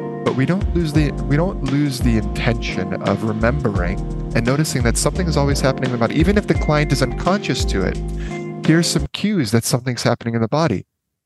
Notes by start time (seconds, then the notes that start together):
Already playing: D3 G3 A#3 C4 E4 F4 A#4
0.02 F4
0.26 snare, closed hi-hat, shaker
0.47 shaker
0.61 D2, kick, shaker
0.80 shaker
0.92 D3 G3 A3, kick
0.96 G1 C4 F4, closed hi-hat, shaker
1.18 shaker
1.31 shaker
1.51 G1
1.66 snare, closed hi-hat, shaker
1.85 shaker
1.99 A#1 D#3 G#3 A#3, kick, shaker
2.04 C4 F4
2.22 shaker
2.36 G#1, closed hi-hat, shaker
2.54 shaker
2.68 D#3 G#3 A#3, shaker
2.74 C4 F4
3.06 snare, closed hi-hat, shaker
3.27 shaker
3.41 C2, shaker
3.59 shaker
3.73 F1 D#3 G3 A#3, kick, closed hi-hat, shaker
3.78 C4 F4
3.97 shaker
4.10 shaker
4.30 F1, shaker
4.45 snare, closed hi-hat, shaker
4.65 shaker
4.80 G1, kick, shaker
5.01 shaker
5.13 C2 D3 G3 A#3, closed hi-hat, shaker
5.19 C4 F4
5.34 F4 D5, shaker
5.48 D3 G3 A#3 C5, kick, shaker
5.54 C4 E4
5.62 F4
5.70 A#3 G4
5.85 snare, closed hi-hat, shaker
6.06 shaker
6.19 D2, kick, shaker
6.38 shaker
6.52 G1 D3 G3 A3 F4, kick, closed hi-hat, shaker
6.57 C4 F4
6.77 shaker
6.90 shaker
7.09 G1 G4
7.25 snare, closed hi-hat, shaker
7.44 shaker
7.57 A#1 D#3 G#3 A#3, kick, shaker
7.62 C4 F4
7.80 shaker
7.95 G#1, closed hi-hat, shaker
8.13 shaker
8.27 D#3 G#3 A#3
8.31 C4 F4, shaker
8.64 D#4 C5, snare, closed hi-hat, shaker
8.85 C4 G#4, shaker
8.98 C2, shaker